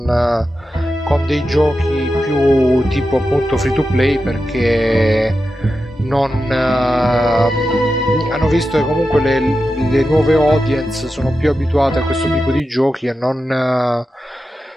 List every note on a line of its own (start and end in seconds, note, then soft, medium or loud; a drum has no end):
0.04 0.60 E1 soft
0.04 2.80 E2 medium
0.04 0.26 E2 medium
0.04 2.80 E4 soft
0.04 5.59 B4 medium
0.04 5.59 B5 soft
0.04 taiko medium
0.40 0.61 E2 soft
0.73 0.96 E2 medium
0.73 1.27 B3 soft
0.73 1.40 E4 soft
0.73 1.41 E4 medium
0.73 1.27 B4 soft
0.73 1.27 E5 soft
0.73 1.41 E5 medium
0.73 1.27 B5 soft
0.73 taiko medium
1.10 1.31 E2 medium
1.43 2.00 B1 soft
1.43 1.66 E2 medium
1.43 2.83 G#4 medium
1.43 2.84 G#4 medium
1.43 2.85 G#5 medium
1.79 2.00 E2 soft
2.14 2.36 E2 medium
2.14 2.67 B3 soft
2.14 2.67 B4 soft
2.14 2.67 E5 soft
2.14 2.66 B5 soft
2.50 2.71 E2 medium
2.83 5.63 G1 medium
2.83 3.39 G1 medium
2.83 3.05 G2 medium
2.83 5.63 D4 soft
2.83 4.21 G4 medium
2.83 4.24 G4 medium
2.83 4.21 G5 medium
2.83 taiko medium
3.20 3.41 G2 soft
3.54 3.76 G2 soft
3.54 4.06 B3 soft
3.54 4.06 G4 soft
3.54 4.07 D5 soft
3.54 4.06 B5 soft
3.54 taiko medium
3.90 4.11 G2 medium
4.23 4.79 D2 soft
4.23 4.45 G2 medium
4.23 5.63 D4 medium
4.23 5.64 D4 medium
4.23 5.64 D5 soft
4.60 4.80 G2 medium
4.94 5.15 G2 medium
4.94 5.46 B3 soft
4.94 5.46 G4 soft
4.94 5.46 D5 soft
4.94 5.47 B5 soft
5.29 5.50 G2 medium
5.64 6.19 A1 medium
5.64 8.42 A1 medium
5.64 5.85 A2 medium
5.64 8.43 C4 medium
5.64 8.41 E4 medium
5.64 8.41 A5 medium
5.64 taiko medium
5.99 6.20 A2 medium
6.33 6.55 A2 medium
6.33 6.85 C4 soft
6.33 6.99 E4 medium
6.33 6.85 E4 soft
6.33 6.99 E4 medium
6.33 6.85 E5 soft
6.33 6.99 E5 medium
6.33 6.85 A5 soft
6.33 taiko medium
6.69 6.90 A2 medium
7.02 7.58 E1 medium
7.02 7.24 A2 medium
7.02 8.42 B4 medium
7.02 8.43 B4 medium
7.02 8.43 B5 medium
7.38 7.59 A2 medium
7.72 7.94 A2 medium
7.72 8.24 C4 soft
7.72 8.24 E4 soft
7.72 8.24 E5 soft
7.72 8.24 A5 soft
8.08 8.29 A2 medium
8.42 8.98 A1 medium
8.42 11.18 A1 medium
8.42 8.63 A2 medium
8.42 12.60 E4 medium
8.42 9.82 A4 medium
8.42 9.79 A4 medium
8.42 11.17 C5 medium
8.42 11.17 A5 medium
8.42 9.82 A5 medium
8.42 taiko medium
8.77 8.98 A2 medium
9.12 9.34 A2 medium
9.12 9.64 C4 medium
9.12 9.64 E4 medium
9.12 9.64 E5 medium
9.12 9.64 A5 medium
9.12 taiko medium
9.47 9.68 A2 medium
9.81 10.37 E1 medium
9.81 10.03 A2 medium
9.81 11.21 E4 medium
9.81 11.22 E4 medium
9.81 11.22 E5 medium
10.16 10.37 A2 medium
10.51 10.72 A2 medium
10.51 11.03 C4 medium
10.51 11.03 E4 medium
10.51 11.04 E5 medium
10.51 11.04 A5 medium
10.86 11.08 A2 medium
11.20 11.77 E1 medium
11.20 11.42 E2 medium
11.20 12.60 E2 medium
11.20 12.60 B4 medium
11.20 12.60 B5 medium
11.20 taiko medium
11.57 11.78 E2 medium
11.90 12.12 E2 medium
11.90 12.43 B3 medium
11.90 12.57 E4 medium
11.90 12.43 E4 medium
11.90 12.57 E5 medium
11.90 12.43 E5 medium
11.90 12.43 B5 medium
11.90 taiko medium
12.26 12.47 E2 medium